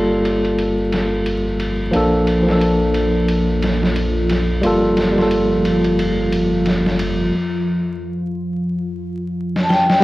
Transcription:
Already playing: sub bass G1, ambient pad F3 F4, tine electric piano G3 A#3 F4 A4
0.25 ride
0.45 ride
0.59 ride
0.93 snare, ride
1.26 ride
1.60 ride
1.91 sub bass A#1, tine electric piano F3 A#3 D4, ride
1.96 tine electric piano A4
2.27 ride
2.42 tine electric piano F3 A#3
2.49 tine electric piano D4 A4, snare
2.61 ride
2.94 ride
3.28 ride
3.62 snare, ride
3.83 snare
3.96 ride
4.29 snare, ride
4.61 sub bass G1, tine electric piano G3 A#3 F4, ride
4.66 tine electric piano A4
4.97 snare, ride
5.13 tine electric piano G3 A#3
5.18 tine electric piano F4, snare
5.22 tine electric piano A4
5.31 ride
5.65 ride
5.84 ride
5.99 ride
6.32 ride
6.66 snare, ride
6.86 snare
6.99 ride
9.56 snare
9.63 vibraphone A5
9.69 vibraphone G5, snare
9.90 snare
10.00 tine electric piano G3

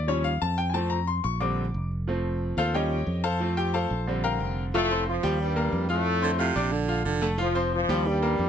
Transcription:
Already playing: fingered electric bass D#2
0.07 grand piano F3 G3 C#4 C#5
0.24 grand piano F5
0.42 fingered electric bass F2, grand piano A5
0.58 grand piano G5
0.70 grand piano F3 G#5
0.74 grand piano A3 C4 A5
0.90 grand piano A#5
1.07 grand piano C6
1.24 fingered electric bass A#1, grand piano C#6
1.40 grand piano D3 G3 C4 D6
1.74 fingered electric bass F1
2.07 grand piano F3 A3 C4
2.57 fingered electric bass D#2, grand piano F4 A4 C5 F5
2.74 grand piano F3 G3 C#4 G4 C#5 D#5 G5
3.07 fingered electric bass F2
3.24 grand piano A4 C5 F5 A5
3.40 grand piano F3 A3 C4
3.57 grand piano G4 G5
3.74 grand piano A4 C5 F5 A5
3.91 fingered electric bass A#1
4.07 grand piano D3 G3 C4
4.24 grand piano A#4 F5 G5 A#5
4.40 fingered electric bass F1
4.74 trombone section A2 A3, grand piano F3 F4 F5
4.91 grand piano C4 C5 C6
5.08 trombone section F3 F4
5.23 fingered electric bass D#2, grand piano G3 G4 G5
5.41 trombone section G2 G3
5.56 grand piano A#3 A#4 A#5
5.72 fingered electric bass F2
5.89 trombone section A2 A3, grand piano F4 F5 F6
6.22 baritone saxophone D3, grand piano C4 C5 C6
6.39 baritone saxophone C3, grand piano F4 F5 F6
6.55 fingered electric bass A#1, grand piano D4 D5 D6
6.72 baritone saxophone D3
6.88 grand piano F4 F5 F6
7.05 fingered electric bass F1, baritone saxophone D3
7.21 grand piano A3 A4 A5
7.38 grand piano F3 F4 F5, trombone section F4
7.42 trombone section F3
7.55 grand piano C4 C5 C6
7.74 trombone section F3 F4
7.89 fingered electric bass D#2, grand piano G3 G4 G5
8.07 trombone section G2 G3
8.22 grand piano A#3 A#4 A#5
8.39 fingered electric bass F2

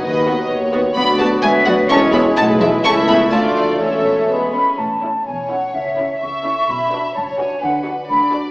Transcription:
Already playing: french horn section F#3
0.02 double bass section D#2, tuba D#2, cello section D#3, french horn section B3, violin section B4 D#5, flute section B4
0.26 bassoon B3, viola section B3 F#4, clarinet F#4
0.49 tuba D#2, double bass section D#2, violin section C#5
0.72 bassoon B3, viola section B3 F#4, clarinet F#4
0.96 double bass section D2, tuba D2, french horn section F#3, cello section B3, bassoon B3, clarinet F#4, violin section D5 B5, flute section F#5
1.19 cello section A3, viola section B3 F#4, flute section F#5, violin section A5
1.42 tuba D2, double bass section D2, cello section G#3, violin section B4 G#5, flute section E5
1.65 cello section F#3, viola section B3 F#4, flute section D5, violin section F#5
1.89 tuba E1, double bass section E2, bassoon G#3, french horn section G#3 E4, cello section C#4, clarinet E4, violin section C#5 C#6, flute section A5
2.13 viola section G#3 E4, cello section B3, flute section G#5, violin section B5
2.36 tuba B1, double bass section B1, cello section A3, violin section B4 A5, flute section F#5
2.60 cello section E3, viola section G#3 E4, flute section C#5, violin section E5
2.83 tuba C#2, double bass section C#2, viola section A3 E4, french horn section A3 E4, bassoon A3, cello section C#4, violin section E5 C#6, flute section A5
3.08 cello section B3, flute section G#5, violin section B5
3.32 double bass section D2, tuba D2, cello section A3, french horn section A3 F4, viola section A3 F4, clarinet F4, violin section D5 A5, flute section F5
3.57 cello section F3, flute section D5, violin section F5
3.80 tuba E1, double bass section E2, cello section E3, french horn section A3 C#4, viola section C#4 A4, clarinet C#4, violin section C#5 E5, flute section C#5
4.30 french horn section G#3 B3, bassoon G#3, viola section B3, clarinet B3, flute section B5
4.54 viola section C#4
4.78 double bass section A1, cello section A2, flute section A5
5.03 viola section C#4 E4, violin section A4
5.26 double bass section E1, cello section E2, violin section C#5, flute section G#5
5.51 viola section C#4 E4, violin section A4, flute section F#5
5.75 double bass section C#2, cello section C#3, flute section E5
5.98 viola section C#4 E4, violin section A4
6.22 double bass section C#2, cello section C#3, violin section E5, flute section C#6
6.44 viola section C#4 E4, violin section A4
6.69 double bass section B1, cello section B2, flute section B5
6.93 viola section D4 F#4, violin section B4
7.15 double bass section F#1, cello section F#2, violin section C#5, flute section A5
7.38 viola section D4 F#4, violin section B4, flute section G#5
7.62 double bass section D2, cello section D3, violin section B4, flute section F#5
7.86 viola section D4 F#4, violin section B4
8.09 double bass section D2, cello section D3, violin section D5, flute section B5
8.32 viola section D4 F#4, violin section B4

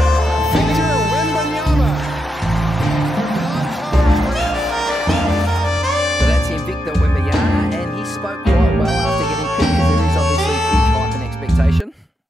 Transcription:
Already playing: fingered electric bass D2, tonewheel organ F3 C4, grand piano F4 A4 C5 E5
0.00 harmonica C5
0.15 closed hi-hat
0.19 harmonica A4
0.52 fingered electric bass A1, clean electric guitar D3 F3 C4 E4, harmonica A4, snare, closed hi-hat
0.91 closed hi-hat
1.29 closed hi-hat
1.66 fingered electric bass D3, kick, closed hi-hat
2.04 closed hi-hat
2.42 fingered electric bass A1, closed hi-hat
2.80 fingered electric bass D3, clean electric guitar D3 F3 C4 E4, snare
3.17 grand piano F5, high tom
3.36 mid tom
3.55 grand piano G5, mid tom
3.92 fingered electric bass A#1, clean electric guitar A#2 F3 G#3 D4, tonewheel organ C4 D4 G#4, grand piano F4 G#4 C5 D5, kick, closed hi-hat
4.32 harmonica F5, closed hi-hat
4.53 harmonica D5
4.70 harmonica A#4, closed hi-hat
4.90 harmonica D5
5.06 fingered electric bass F2, clean electric guitar A#2 F3 G#3 D4, harmonica F5, snare, closed hi-hat
5.28 harmonica D5
5.45 harmonica A#4, closed hi-hat
5.64 harmonica D5
5.83 harmonica D5, closed hi-hat
6.20 fingered electric bass A#2, kick, closed hi-hat
6.58 closed hi-hat
6.95 fingered electric bass F2, kick, closed hi-hat
7.32 fingered electric bass A#2, clean electric guitar A#2 F3 G#3 D4, snare, closed hi-hat
7.72 closed hi-hat
8.09 closed hi-hat
8.45 fingered electric bass A1, clean electric guitar A2 G3 A#3 C#4, tonewheel organ A#3 C#4 G4, grand piano A#3 E4 G4 C#5, kick, closed hi-hat
8.85 harmonica G5, closed hi-hat
9.06 harmonica C#5
9.23 harmonica A4, closed hi-hat
9.43 harmonica C#5
9.59 fingered electric bass E2, clean electric guitar A2 G3 A#3 C#4, harmonica G5, snare, closed hi-hat
9.81 harmonica C#5
9.98 harmonica A4, closed hi-hat
10.19 harmonica C#5
10.35 harmonica A4, snare, closed hi-hat
10.73 fingered electric bass A2, kick, closed hi-hat
11.11 closed hi-hat
11.49 fingered electric bass E2, kick, closed hi-hat

